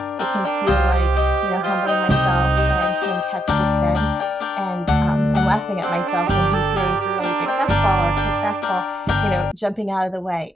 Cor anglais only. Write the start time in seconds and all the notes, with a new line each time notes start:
0.20 C4
0.45 D4
0.68 F4
0.93 G4
1.63 F4
1.86 D#4
2.09 D#4
5.83 C4
6.08 D4
6.28 G4
6.54 A4
6.77 G4
7.00 G4
7.19 D4
7.46 C4
7.68 D4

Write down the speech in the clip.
It can feel like, you know, humbling myself and playing catch with Ben and um, and laughing at myself when he throws a really big fastball or a quick fastball, you know, jumping out of the way.